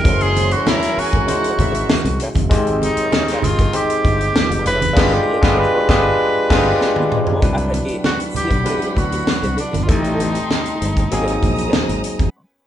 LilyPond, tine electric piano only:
\new Staff \with { instrumentName = "Tine electric piano" } { \time 4/4 \key aes \lydian \tempo 4 = 98 <gis cis' e' fis' a' ais'>4.~ <gis cis' e' fis' a' ais'>16 r16 <gis cis' e' fis' c''>4.~ <gis cis' e' fis' c''>16 r16 | <aes c' ees' g' c''>4.~ <aes c' ees' g' c''>16 r16 <aes c' ees' g' c''>4.~ <aes c' ees' g' c''>16 r16 | <aes d' f' g' b'>8 r16 <aes d' f' g' b'>8 r16 <aes d' f' g' b'>8 r8 <aes d' f' g' b'>8 r4 | <fis c' d' e' b'>4.~ <fis c' d' e' b'>16 r16 <fis c' d' e' b'>4.~ <fis c' d' e' b'>16 r16 |
<g a c' ees' a'>4.~ <g a c' ees' a'>16 r16 <ges bes c' ees' aes'>4.~ <ges bes c' ees' aes'>16 r16 | }